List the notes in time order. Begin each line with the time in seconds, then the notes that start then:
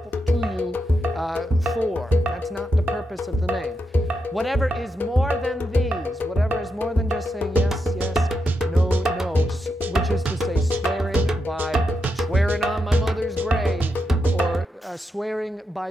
0.13 djembe slap, djembe tone
0.28 bombo rim, bombo low, cowbell, djembe bass
0.43 bombo rim, djembe slap
0.59 cowbell
0.74 cowbell, djembe slap
0.89 bombo low, djembe bass
1.04 bombo rim, cowbell, djembe tone
1.35 cowbell, djembe slap
1.51 bombo low, djembe slap, djembe bass
1.66 bombo rim, cowbell
1.81 cowbell
1.96 djembe slap, djembe tone
2.11 bombo rim, bombo low, cowbell, djembe bass
2.26 bombo rim, djembe slap
2.42 cowbell
2.57 cowbell, djembe slap
2.72 bombo low, djembe bass
2.88 bombo rim, cowbell, djembe tone
3.18 cowbell, djembe slap
3.33 bombo low, djembe slap, djembe bass
3.49 bombo rim, cowbell
3.64 cowbell
3.79 djembe slap
3.94 bombo rim, bombo low, cowbell, djembe bass
4.10 bombo rim, djembe slap
4.25 cowbell
4.40 cowbell, djembe slap
4.55 bombo low, djembe bass
4.71 bombo rim, djembe tone
5.00 cowbell, djembe slap
5.16 bombo low, djembe slap, djembe bass
5.30 bombo rim, cowbell
5.45 cowbell
5.60 djembe slap, djembe tone
5.75 bombo low, cowbell, djembe slap, djembe bass
5.91 bombo rim, djembe slap
6.05 bombo rim, cowbell, djembe slap
6.20 cowbell, djembe slap
6.36 bombo rim, bombo low, djembe slap, djembe bass
6.51 bombo rim, cowbell, djembe tone
6.67 bombo rim
6.81 cowbell, djembe slap
6.96 bombo low, djembe slap, djembe bass
7.11 bombo rim, cowbell
7.26 cowbell, djembe slap
7.41 bombo rim, djembe slap, djembe tone
7.56 bombo rim, bombo low, cowbell, djembe tone, djembe bass, shekere
7.71 djembe slap
7.86 cowbell, djembe tone
8.01 bombo rim, cowbell, djembe tone, shekere
8.16 bombo rim, bombo low, djembe slap, djembe bass
8.31 cowbell, djembe slap
8.46 djembe tone, shekere
8.61 cowbell, djembe slap
8.75 bombo low, djembe tone, djembe bass, shekere
8.91 cowbell, djembe tone, shekere
9.05 bombo rim, cowbell, djembe slap
9.20 djembe slap
9.35 bombo rim, bombo low, cowbell, djembe bass, shekere
9.49 djembe slap
9.66 cowbell
9.81 bombo rim, cowbell, djembe tone, shekere
9.95 bombo rim, bombo low, djembe slap, djembe bass
10.11 cowbell, djembe tone
10.26 djembe slap, shekere
10.41 cowbell, djembe slap
10.55 bombo low, djembe bass, shekere
10.70 cowbell, djembe tone, shekere
10.84 bombo rim, cowbell, djembe slap
11.00 djembe tone
11.14 bombo rim, bombo low, cowbell, djembe slap, djembe bass, shekere
11.29 djembe slap
11.45 cowbell
11.59 bombo rim, cowbell, djembe tone, shekere
11.74 bombo rim, bombo low, djembe slap, djembe bass
11.88 cowbell, djembe tone
12.04 djembe slap, shekere
12.19 cowbell, djembe slap
12.33 bombo low, djembe bass, shekere
12.48 cowbell, djembe tone, shekere
12.63 bombo rim, cowbell, djembe slap
12.78 djembe tone
12.91 bombo rim, bombo low, cowbell, djembe slap, djembe bass, shekere
13.06 bombo rim, djembe slap
13.22 cowbell
13.37 cowbell, djembe slap, djembe tone, shekere
13.51 bombo rim, bombo low, djembe bass
13.65 bombo rim, cowbell, djembe tone, shekere
13.80 bombo rim, djembe tone, shekere
13.95 cowbell, djembe slap, shekere
14.10 bombo low, djembe slap, djembe bass
14.24 cowbell, djembe tone, djembe bass, shekere
14.39 bombo rim, cowbell, djembe slap, djembe tone, shekere
14.54 bombo rim, djembe slap, djembe tone